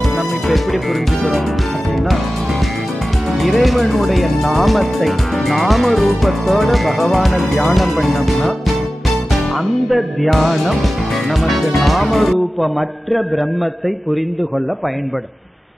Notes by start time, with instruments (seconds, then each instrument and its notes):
Already playing: slap bass B1, tonewheel organ D3 A3 B3 F#4, string section B4 B5
0.04 grand piano C#4 D4 A4, kick, closed hi-hat
0.17 closed hi-hat
0.29 grand piano B2 F#3, closed hi-hat
0.42 slap bass D2, grand piano C#4 D4 A4, closed hi-hat
0.55 grand piano D4 A4, kick, snare
0.69 slap bass B1, grand piano B2 F#3, closed hi-hat
0.82 slap bass B2, grand piano D4 A4, open hi-hat
0.95 closed hi-hat
1.07 slap bass E2, tonewheel organ G3 E4, string section G4 G5, kick, closed hi-hat
1.21 grand piano G3 D4 F#4
1.33 slap bass D2, grand piano E3, closed hi-hat
1.46 grand piano G3 D4 F#4, closed hi-hat
1.59 slap bass F#2, tonewheel organ C#3 F#3 A3, grand piano C#4 E4, string section A4 A5, kick, snare
1.72 grand piano F#3, high tom
1.84 slap bass G#1, grand piano A3 C#4 E4, mid tom
1.98 floor tom
2.10 slap bass A1, tonewheel organ C#3 G3 A3 E4, grand piano G3 B3 C#4, string section G4 G5, kick, crash
2.24 closed hi-hat
2.36 grand piano A2 E3, closed hi-hat
2.48 slap bass C#2, grand piano G3 B3 C#4, closed hi-hat
2.62 slap bass A2, grand piano B3 C#4, kick, snare
2.75 grand piano A2 E3, closed hi-hat
2.87 grand piano B3 C#4, closed hi-hat
3.01 slap bass A1, closed hi-hat
3.12 slap bass D2, tonewheel organ D3 C#4 F#4, string section F#4 F#5, kick, closed hi-hat
3.26 grand piano E3 F#3 C#4, closed hi-hat
3.39 slap bass C#2, grand piano D3, closed hi-hat
3.53 grand piano E3 F#3 C#4, closed hi-hat
3.65 slap bass D2, grand piano F#3 C#4, kick, snare
3.77 grand piano D3, closed hi-hat
3.90 slap bass B1, grand piano D3 A3 C#4, tonewheel organ B3 F#4, string section A4 A5, open hi-hat
4.03 closed hi-hat
4.16 grand piano D3 A3 C#4, kick, closed hi-hat
4.30 closed hi-hat
4.41 grand piano B2, closed hi-hat
4.54 slap bass F#1, grand piano D3 A3 C#4, closed hi-hat
4.67 grand piano A3 C#4, kick, snare
4.80 slap bass B1, grand piano B2, closed hi-hat
4.93 grand piano A3 C#4, closed hi-hat
5.06 slap bass F#2, closed hi-hat
5.19 slap bass E2, tonewheel organ E3 B3 D4 G4, string section G4 G5, kick, closed hi-hat
5.31 grand piano F#3 G3 D4, closed hi-hat
5.44 slap bass A2, grand piano E3, closed hi-hat
5.57 grand piano F#3 G3 D4, closed hi-hat
5.70 slap bass G2, grand piano G3 D4, kick, snare
5.83 grand piano E3, closed hi-hat
5.96 slap bass G#1, grand piano F#3 G3 D4, open hi-hat
6.09 closed hi-hat
6.22 slap bass A1, grand piano G3 B3 C#4, tonewheel organ A3 C#4 G4, string section A4 A5, kick, closed hi-hat
6.35 closed hi-hat
6.47 grand piano A2 E3, closed hi-hat
6.61 slap bass C#2, grand piano G3 B3 C#4, closed hi-hat
6.74 slap bass A2, grand piano B3 C#4, kick, snare
6.86 grand piano A2 E3, closed hi-hat
6.99 grand piano B3 C#4, closed hi-hat
7.13 slap bass A1, closed hi-hat
7.25 slap bass D2, tonewheel organ D3 F#4, string section B4 B5, kick, closed hi-hat
7.38 grand piano E3 F#3 C#4, closed hi-hat
7.51 slap bass C#2, grand piano D3, closed hi-hat
7.64 grand piano E3 F#3 C#4, closed hi-hat
7.76 slap bass D2, grand piano F#3 C#4, kick, snare
7.90 grand piano D3, closed hi-hat
8.02 slap bass B1, grand piano D3 A3 C#4, tonewheel organ B3, string section A4 A5, open hi-hat
8.15 closed hi-hat
8.27 slap bass B1, grand piano D3 A3, string section A4 A5, kick, snare, crash
8.66 slap bass B1, grand piano D3 A3, string section A4 A5, kick, snare
9.05 slap bass B1, string section A4 A5, kick, snare
9.30 slap bass E1, grand piano G3 D4, tonewheel organ G3 E4, string section G4 G5, kick, snare, crash
10.32 slap bass A1, tonewheel organ C#3 G3 A3 E4, grand piano G3 B3 C#4, string section G4 G5, kick, crash
10.58 grand piano A2 E3, closed hi-hat
10.71 slap bass C#2, grand piano G3 B3 C#4, closed hi-hat
10.84 grand piano B3 C#4, kick, snare
10.97 slap bass A1, grand piano A2 E3
11.10 slap bass A2, horn section A3 G4 C#5, grand piano B3 C#4, open hi-hat
11.24 closed hi-hat
11.34 slap bass D2, tonewheel organ D3 C#4 F#4, string section F#4 F#5, kick, closed hi-hat
11.48 grand piano F#3 C#4 E4, horn section A3 F#4 C#5
11.61 grand piano D3, closed hi-hat
11.73 slap bass C#2, grand piano F#3 C#4 E4, horn section A3 F#4 C#5, closed hi-hat
11.87 grand piano C#4 E4, kick, snare
12.00 slap bass C#2, grand piano D3
12.12 slap bass B1, grand piano A3 C#4 D4, tonewheel organ B3 F#4, string section A4 A5, open hi-hat
12.26 slap bass A#1, closed hi-hat